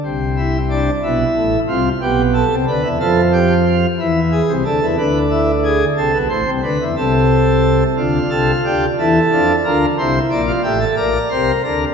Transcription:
<<
  \new Staff \with { instrumentName = "Pipe organ" } { \time 12/8 \key d \minor \tempo 4. = 60 << { r1. | r1. | r8 a'8 g'8 a'4 bes'8 c''8 d''8 e''8 d''8 c''8 bes'8 | } \\ { r8 e'8 d'8 e'4 f'8 g'8 a'8 b'8 a'8 g'8 f'8 | e'8 gis'8 a'8 b'8 e'8 gis'8 a'8 c''8 b'8 a'4. | f'4. e'8 d'8 f'8 e'8. f'16 g'16 a'16 bes'4. | } >> }
  \new Staff \with { instrumentName = "Pipe organ" } { \clef bass \time 12/8 \key d \minor <c, c>4. <b,, b,>8 <a,, a,>8 <c, c>8 <b,, b,>8. <c, c>16 <d, d>16 <e, e>16 <f, f>4. | <e, e>8. <c, c>16 <d, d>16 <e, e>16 <d, d>4. <c, c>16 <b,, b,>16 <a,, a,>16 <c, c>16 <d, d>16 <e, e>16 <c, c>4. | <d, d>8 <c, c>8 <d, d>8 <e, e>8 <f, f>8 <d, d>8 <c, c>8 <bes,, bes,>8 <a,, a,>8 <bes,, bes,>8 <c, c>8 <d, d>8 | }
>>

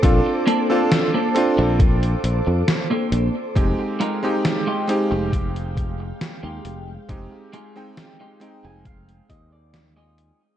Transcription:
<<
  \new Staff \with { instrumentName = "String machine" } { \time 4/4 \key f \mixolydian \tempo 4 = 68 <a' c'' d'''>1 | <aes f'' g''>1~ | <aes f'' g''>1 | }
  \new Staff \with { instrumentName = "Clean electric guitar" } { \time 4/4 \key f \mixolydian << { r1 | r1 | r4. g''16 aes''16 f''8 ees''16 d''16 d''16 ees''8. | } \\ { r8 <bes c' d' a'>8 r16 <bes c' d' a'>16 r4. r16 <bes c' d' a'>8 r16 | r8 <aes ees' f' bes'>8 r16 <aes ees' f' g'>16 r4. r16 <aes ees' f' g'>8 r16 | r8 <aes ees' f' aes'>8 r16 <aes ees' f' g'>16 r4. r16 <aes ees' f' aes'>8 r16 | } >> }
  \new Staff \with { instrumentName = "Electric grand piano" } { \time 4/4 \key f \mixolydian <c' d' f' a'>8. <c' d' f' a'>8. <c' d' f' a'>2~ <c' d' f' a'>8 | <aes c' ees' g'>8. <aes c' ees' g'>8. <aes c' ees' g'>2~ <aes c' ees' g'>8 | <aes c' ees' g'>8. <aes c' ees' g''>8. <aes c' ees'>2~ <aes c' ees'>8 | }
  \new Staff \with { instrumentName = "Fingered electric bass" } { \clef bass \time 4/4 \key f \mixolydian bes,,16 r4. bes,,8. bes,,16 f,16 r8 bes,,16 r16 | f,,16 r4. f,,4~ f,,16 r16 ees,16 f,,16 r16 | f,,16 r4. f,,8. ees,4~ ees,16 r16 | }
  \new DrumStaff \with { instrumentName = "Drums" } \drummode { \time 4/4 <hh bd>8 hh8 <hh sn>8 hh8 <hh bd>16 hh16 hh8 <hh sn>8 hh8 | <hh bd>8 hh8 <hh sn>8 hh8 <hh bd>16 hh16 <hh bd>8 <hh sn>8 hh8 | <hh bd>8 hh8 <hh sn>8 hh8 <hh bd>16 hh16 <hh bd>8 <hh sn>8 hh8 | }
>>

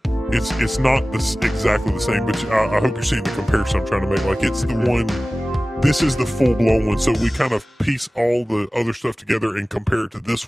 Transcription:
<<
  \new Staff \with { instrumentName = "Analog polysynth" } { \time 4/4 \key a \phrygian \tempo 4 = 131 <a c' e' a'>1 | <bes d' f' bes'>2.~ <bes d' f' bes'>8 <c' e' g' c''>8~ | <c' e' g' c''>2.~ <c' e' g' c''>8 <c' f' g' c''>8~ | <c' f' g' c''>2.~ <c' f' g' c''>8 r8 |
r1 | }
  \new Staff \with { instrumentName = "Analog synth bass" } { \clef bass \time 4/4 \key a \phrygian a,,8 a,,8 a,,8 g,,8. r16 a,,8 a,,8 a,,8 | bes,,8 bes,,8 bes,,8 a,,8. r16 bes,,8 bes,,8 c,8~ | c,8 c,8 c,8 bes,,8. r16 c,8 c,8 f,,8~ | f,,8 f,,8 f,,8 g,,8. r16 f,,8 f,,8 c,8 |
r1 | }
  \new DrumStaff \with { instrumentName = "Drums" } \drummode { \time 4/4 bd4 sn4 bd8 bd8 sn4 | bd4 sn4 r8 bd8 sn8 bd8 | bd4 sn4 bd8 bd8 sn4 | bd4 sn4 bd8 bd8 tommh8 <cymc bd>8 |
r4 r4 r4 r4 | }
>>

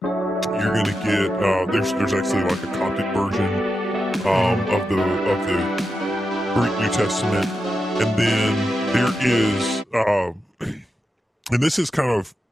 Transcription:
<<
  \new Staff \with { instrumentName = "Supersaw synth" } { \time 4/4 \key d \major \tempo 4 = 146 <d' fis' a' cis'' e''>8. <d' fis' a' cis'' e''>8. <d' fis' a' cis'' fis''>4 <d' fis' a' cis'' e''>8. <d' fis' a' cis'' e''>16 r8 | <c' e' g' b' e''>8. <c' e' g' b' e''>8. <c' e' g' b' g''>4 <c' e' g' b' e''>8. <c' e' g' b' e''>16 r8 | <b fis' g' a' d''>8. <b fis' g' a' d''>8. <b fis' g' a' e''>4 <b fis' g' a' d''>8. <b fis' g' a' d''>16 r8 | <d' e' g' b' e''>8. <d' e' g' b' e''>8. <d' e' g' b' fis''>4 <d' e' g' b' g''>8. <d' e' g' b' g''>8. |
<d' fis' a' cis'' e''>8. <d' fis' a' cis'' e''>8. <d' fis' a' cis'' fis''>4 <d' fis' a' cis'' e''>8. <d' fis' a' cis'' e''>16 r8 | <c' e' g' b' e''>8. <c' e' g' b' e''>8. <c' e' g' b' g''>4 <c' e' g' b' e''>8. <c' e' g' b' e''>16 r8 | }
  \new Staff \with { instrumentName = "Tine electric piano" } { \time 4/4 \key d \major <fis d' e' cis''>4. <fis d' e' e''>8 r2 | <g c' e' b'>4. <g c' e' d''>8 r2 | <g b fis' a'>4. <g b fis' d''>8 r2 | <g d' e' b'>4. <g d' e' d''>8 r2 |
<fis d' e' cis''>4. <fis d' e' e''>8 r2 | <g c' e' b'>4. <g c' e' d''>8 r2 | }
  \new DrumStaff \with { instrumentName = "Drums" } \drummode { \time 4/4 r4 r4 sn4 r4 | r4 r4 sn4 r4 | r4 r4 sn4 r4 | r4 r4 sn4 r4 |
r4 r4 sn4 r4 | r4 r4 sn4 r4 | }
>>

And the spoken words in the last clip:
You're going to get uh, there's there's actually like a Coptic version um, of the of the Greek New Testament, and then there is, um, and this is kind of